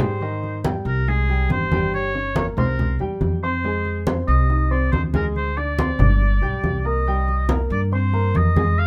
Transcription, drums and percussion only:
0.21 high conga soft
0.43 high conga soft
0.65 high conga medium
0.86 high conga soft
1.07 high conga soft
1.29 high conga soft
1.50 high conga medium
1.72 high conga medium
1.94 high conga soft
2.15 high conga soft
2.36 high conga loud
2.58 high conga soft
2.58 low conga medium
2.79 high conga soft
2.79 low conga medium
3.00 high conga soft
3.21 high conga medium
3.64 high conga soft
3.85 high conga soft
4.07 high conga loud
4.29 high conga soft
4.50 high conga soft
4.72 high conga soft
4.93 high conga medium
5.14 high conga medium
5.36 high conga soft
5.57 high conga soft
5.79 high conga medium
6.00 high conga soft
6.00 low conga medium
6.21 high conga soft
6.43 high conga soft
6.64 high conga medium
7.07 high conga soft
7.28 high conga soft
7.49 high conga medium
7.72 high conga soft
7.92 high conga soft
8.13 high conga soft
8.35 high conga medium
8.57 high conga medium
8.78 high conga soft

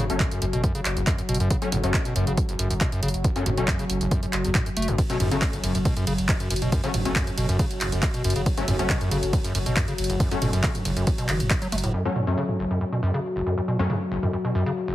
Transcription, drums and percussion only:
0.10 closed hi-hat medium
0.20 kick loud
0.20 clap loud
0.31 closed hi-hat medium
0.42 open hi-hat loud
0.53 closed hi-hat medium
0.64 kick loud
0.64 closed hi-hat medium
0.75 closed hi-hat medium
0.85 clap medium
0.85 open hi-hat loud
0.97 closed hi-hat medium
1.07 kick loud
1.07 clap loud
1.07 closed hi-hat medium
1.18 closed hi-hat medium
1.29 open hi-hat loud
1.34 closed hi-hat medium
1.40 closed hi-hat medium
1.50 kick loud
1.50 closed hi-hat medium
1.62 closed hi-hat medium
1.72 mid tom medium
1.72 open hi-hat loud
1.84 closed hi-hat medium
1.94 kick loud
1.94 clap loud
2.05 closed hi-hat medium
2.16 open hi-hat loud
2.27 closed hi-hat medium
2.37 kick loud
2.37 closed hi-hat medium
2.49 closed hi-hat medium
2.59 open hi-hat loud
2.71 closed hi-hat medium
2.81 kick loud
2.81 clap loud
2.81 closed hi-hat medium
2.92 closed hi-hat medium
3.03 open hi-hat loud
3.08 closed hi-hat medium
3.14 closed hi-hat medium
3.24 kick loud
3.24 closed hi-hat medium
3.36 open hi-hat medium
3.46 mid tom medium
3.46 open hi-hat loud
3.57 closed hi-hat medium
3.68 kick loud
3.68 clap loud
3.79 closed hi-hat medium
3.90 open hi-hat loud
4.01 closed hi-hat medium
4.11 kick loud
4.11 closed hi-hat medium
4.23 closed hi-hat medium
4.33 clap medium
4.33 open hi-hat loud
4.45 closed hi-hat medium
4.55 kick loud
4.55 clap loud
4.55 closed hi-hat medium
4.66 closed hi-hat medium
4.77 open hi-hat loud
4.82 closed hi-hat medium
4.88 closed hi-hat medium
4.98 kick loud
4.98 closed hi-hat medium
4.98 ride medium
5.10 closed hi-hat soft
5.10 ride medium
5.20 mid tom loud
5.20 open hi-hat loud
5.20 ride medium
5.31 closed hi-hat medium
5.31 ride medium
5.42 kick loud
5.42 clap loud
5.42 ride medium
5.53 closed hi-hat soft
5.53 ride medium
5.64 open hi-hat loud
5.64 ride medium
5.75 closed hi-hat medium
5.75 ride medium
5.85 kick loud
5.85 closed hi-hat medium
5.85 ride medium
5.97 closed hi-hat medium
5.97 ride medium
6.07 open hi-hat loud
6.07 ride medium
6.18 closed hi-hat medium
6.18 ride medium
6.29 kick loud
6.29 clap loud
6.29 closed hi-hat medium
6.29 ride medium
6.40 closed hi-hat medium
6.40 ride medium
6.50 open hi-hat loud
6.50 ride medium
6.56 closed hi-hat medium
6.62 closed hi-hat soft
6.62 ride medium
6.72 kick loud
6.72 closed hi-hat medium
6.72 ride medium
6.84 open hi-hat medium
6.84 ride medium
6.94 mid tom loud
6.94 open hi-hat loud
6.94 ride medium
7.05 closed hi-hat medium
7.05 ride medium
7.16 kick loud
7.16 clap loud
7.16 ride medium
7.27 closed hi-hat soft
7.27 ride medium
7.38 open hi-hat loud
7.38 ride medium
7.49 closed hi-hat medium
7.49 ride medium
7.59 kick loud
7.59 closed hi-hat medium
7.59 ride medium
7.71 closed hi-hat medium
7.71 ride medium
7.81 clap medium
7.81 open hi-hat loud
7.81 ride medium
7.92 closed hi-hat medium
7.92 ride medium
8.03 kick loud
8.03 clap loud
8.03 closed hi-hat medium
8.03 ride medium
8.14 closed hi-hat medium
8.14 ride medium
8.24 open hi-hat loud
8.24 ride medium
8.30 closed hi-hat medium
8.36 closed hi-hat medium
8.36 ride medium
8.46 kick loud
8.46 closed hi-hat medium
8.46 ride medium
8.57 closed hi-hat medium
8.57 ride medium
8.68 mid tom loud
8.68 open hi-hat loud
8.68 ride medium
8.79 closed hi-hat medium
8.79 ride medium
8.90 kick loud
8.90 clap loud
8.90 ride medium
9.01 closed hi-hat medium
9.01 ride medium
9.11 open hi-hat loud
9.11 ride medium
9.23 closed hi-hat medium
9.23 ride medium
9.33 kick loud
9.33 closed hi-hat medium
9.33 ride medium
9.44 closed hi-hat medium
9.44 ride medium
9.55 open hi-hat loud
9.55 ride medium
9.66 closed hi-hat medium
9.66 ride medium
9.77 kick loud
9.77 clap loud
9.77 closed hi-hat medium
9.77 ride medium
9.88 closed hi-hat medium
9.88 ride medium
9.98 open hi-hat loud
9.98 ride medium
10.04 closed hi-hat medium
10.10 closed hi-hat medium
10.10 ride medium
10.20 kick loud
10.20 closed hi-hat medium
10.20 ride medium
10.31 open hi-hat medium
10.31 ride medium
10.42 mid tom medium
10.42 open hi-hat loud
10.42 ride medium
10.53 closed hi-hat medium
10.53 ride medium
10.64 kick loud
10.64 clap loud
10.64 closed hi-hat soft
10.64 ride medium
10.75 closed hi-hat medium
10.75 mid tom medium
10.75 ride medium
10.85 open hi-hat loud
10.85 ride medium
10.97 closed hi-hat medium
10.97 ride medium
11.07 kick loud
11.07 closed hi-hat medium
11.07 ride medium
11.18 closed hi-hat medium
11.18 ride medium
11.29 clap medium
11.29 open hi-hat loud
11.29 ride medium
11.40 closed hi-hat medium
11.40 ride medium
11.50 kick loud
11.50 clap loud
11.50 closed hi-hat medium
11.50 ride medium
11.62 closed hi-hat medium
11.62 ride medium
11.72 open hi-hat loud
11.72 ride medium
11.78 closed hi-hat medium
11.84 closed hi-hat medium
11.84 ride medium
12.16 mid tom medium
12.49 mid tom medium
13.90 mid tom medium
14.23 mid tom medium

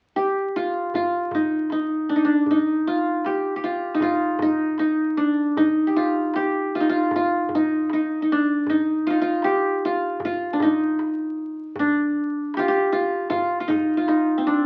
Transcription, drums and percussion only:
0.94 darbuka dum medium
1.31 darbuka dum medium
1.51 darbuka ka soft
1.70 darbuka tek medium
2.46 darbuka dum medium
3.25 darbuka tek medium
3.83 darbuka ka soft
4.00 darbuka dum medium
4.20 darbuka ka soft
4.39 darbuka dum medium
4.59 darbuka ka soft
4.78 darbuka tek medium
5.57 darbuka dum medium
6.34 darbuka tek medium
6.92 darbuka ka soft
7.11 darbuka dum medium
7.30 darbuka ka soft
7.49 darbuka dum medium
7.70 darbuka ka soft
7.90 darbuka tek medium
8.67 darbuka dum medium
9.42 darbuka tek medium
10.01 darbuka ka soft
10.20 darbuka dum medium
10.40 darbuka ka soft
10.60 darbuka dum medium
10.80 darbuka ka soft
10.99 darbuka tek medium
11.38 darbuka ka soft
11.76 darbuka dum medium
11.96 darbuka ka soft
12.54 darbuka tek medium
12.94 darbuka ka soft
13.31 darbuka dum medium
13.51 darbuka ka soft
13.70 darbuka dum medium
13.90 darbuka ka soft
14.08 darbuka tek medium

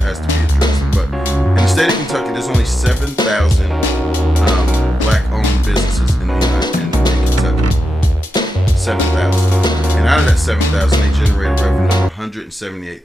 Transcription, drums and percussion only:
0.29 snare soft
0.29 closed hi-hat medium
0.49 closed hi-hat medium
0.61 snare loud
0.61 closed hi-hat medium
0.92 kick loud
0.92 closed hi-hat medium
1.26 closed hi-hat medium
1.57 snare soft
1.77 closed hi-hat medium
1.89 snare loud
1.89 closed hi-hat medium
2.54 kick loud
2.54 closed hi-hat medium
2.86 kick loud
2.86 closed hi-hat medium
2.91 closed hi-hat medium
2.96 closed hi-hat soft
3.01 closed hi-hat soft
3.07 closed hi-hat medium
3.10 closed hi-hat soft
3.12 closed hi-hat soft
3.15 closed hi-hat soft
3.18 snare loud
3.18 closed hi-hat medium
3.51 kick loud
3.51 closed hi-hat medium
3.83 snare medium
3.83 closed hi-hat medium
4.14 closed hi-hat medium
4.36 closed hi-hat medium
4.47 snare loud
4.47 closed hi-hat medium
4.68 closed hi-hat medium
4.74 closed hi-hat medium
5.00 snare soft
5.11 kick loud
5.11 closed hi-hat medium
5.44 snare medium
5.44 closed hi-hat medium
5.63 closed hi-hat medium
5.76 snare loud
5.76 closed hi-hat loud
6.08 kick loud
6.08 closed hi-hat medium
6.41 snare medium
6.41 closed hi-hat loud
6.60 snare medium
6.73 closed hi-hat medium
6.73 high tom medium
6.77 high tom medium
6.81 high tom soft
6.84 high tom soft
6.91 closed hi-hat medium
6.91 mid tom medium
6.91 high tom soft
7.05 snare medium
7.05 closed hi-hat medium
7.26 closed hi-hat medium
7.32 closed hi-hat medium
7.37 mid tom loud
7.57 mid tom soft
7.59 mid tom soft
7.63 mid tom medium
7.66 mid tom medium
7.68 kick loud
7.68 closed hi-hat medium
7.68 mid tom medium
8.03 kick loud
8.03 closed hi-hat medium
8.23 closed hi-hat medium
8.34 snare loud
8.34 closed hi-hat medium
8.67 kick loud
8.67 closed hi-hat medium
8.99 snare medium
8.99 closed hi-hat medium
9.32 closed hi-hat medium
9.37 closed hi-hat medium
9.42 closed hi-hat medium
9.48 closed hi-hat soft
9.51 closed hi-hat medium
9.51 closed hi-hat soft
9.55 closed hi-hat soft
9.59 closed hi-hat soft
9.61 closed hi-hat soft
9.63 snare loud
9.63 closed hi-hat medium
9.83 closed hi-hat medium
9.89 closed hi-hat medium
10.16 snare soft
10.28 kick loud
10.28 closed hi-hat medium
10.60 snare soft
10.60 closed hi-hat medium
10.81 closed hi-hat soft
10.92 snare loud
10.92 closed hi-hat loud
11.25 kick loud
11.25 closed hi-hat medium
11.57 closed hi-hat medium
11.90 snare soft
11.90 closed hi-hat medium

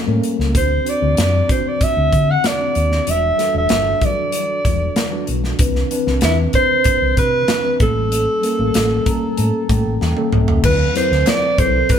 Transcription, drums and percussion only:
0.23 closed hi-hat medium
0.40 snare soft
0.55 kick medium
0.55 closed hi-hat loud
0.86 closed hi-hat medium
1.17 snare loud
1.17 closed hi-hat medium
1.49 kick medium
1.49 closed hi-hat medium
1.81 kick medium
1.81 closed hi-hat medium
2.13 kick medium
2.13 closed hi-hat medium
2.44 snare medium
2.44 closed hi-hat medium
2.75 closed hi-hat medium
2.92 snare soft
3.07 closed hi-hat medium
3.39 snare soft
3.39 closed hi-hat medium
3.69 snare loud
3.69 closed hi-hat medium
4.01 kick medium
4.01 closed hi-hat medium
4.32 closed hi-hat medium
4.65 kick medium
4.65 closed hi-hat medium
4.96 snare loud
4.96 closed hi-hat medium
5.27 closed hi-hat medium
5.44 snare soft
5.59 kick loud
5.59 closed hi-hat loud
5.75 snare soft
5.91 closed hi-hat medium
6.07 snare soft
6.21 snare loud
6.21 closed hi-hat medium
6.53 kick medium
6.53 closed hi-hat medium
6.84 kick medium
6.84 closed hi-hat medium
7.17 kick medium
7.17 closed hi-hat medium
7.48 snare loud
7.48 closed hi-hat medium
7.80 kick loud
7.80 closed hi-hat medium
8.12 closed hi-hat medium
8.43 closed hi-hat medium
8.74 snare loud
8.74 closed hi-hat medium
9.06 kick medium
9.06 closed hi-hat medium
9.38 closed hi-hat medium
9.69 kick medium
9.69 closed hi-hat medium
10.01 snare soft
10.17 high tom medium
10.32 mid tom medium
10.48 floor tom medium
10.64 kick loud
10.64 crash medium
10.95 snare soft
10.95 closed hi-hat medium
11.12 snare soft
11.26 snare loud
11.26 clap medium
11.26 closed hi-hat medium
11.58 kick medium
11.58 closed hi-hat medium
11.89 kick medium
11.89 closed hi-hat medium

